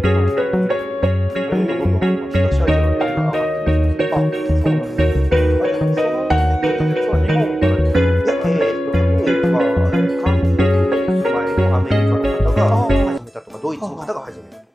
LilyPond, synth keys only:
\new Staff \with { instrumentName = "Synth keys" } { \time 4/4 \key ges \major \tempo 4 = 91 << { <des' ges' aes' des''>8 <des' ges' aes' des''>8 <des' ges' aes' des''>8 <des' ges' aes' des''>8 <des' ges' aes' des''>8 <des' ges' aes' des''>8 <des' ges' aes' des''>8 <des' ges' aes' des''>8 | <ees' ges' bes' des''>8 <ees' ges' bes' des''>8 <ees' ges' bes' des''>8 <ees' ges' bes' des''>8 <ees' ges' bes' des''>8 <ees' ges' bes' des''>8 <ees' ges' bes' des''>8 <ees' ges' bes' des''>8 | <dis' fis' ais' b'>8 <dis' fis' ais' b'>8 <dis' fis' ais' b'>8 <dis' fis' ais' des''>8 <dis' fis' ais' b'>8 <dis' fis' ais' b'>8 <dis' fis' ais' b'>8 <dis' fis' ais' des''>8 | <des' f' aes' ces''>8 <des' f' aes' ces''>8 <des' f' aes' des''>8 <des' f' aes' ces''>8 <des' f' aes' ces''>8 <des' f' aes' des''>8 <des' f' aes' ces''>8 <des' f' aes' des''>8 |
<des' ges' aes' des''>8 <des' ges' aes' des''>8 <des' ges' aes' des''>8 <des' ges' aes' des''>8 <des' ges' aes' ees''>8 <des' ges' aes' des''>8 <des' ges' aes' des''>8 <des' ges' aes' des''>8 | } \\ { r1 | ees4. r2 r8 | dis4. r2 r8 | r1 |
r1 | } >> }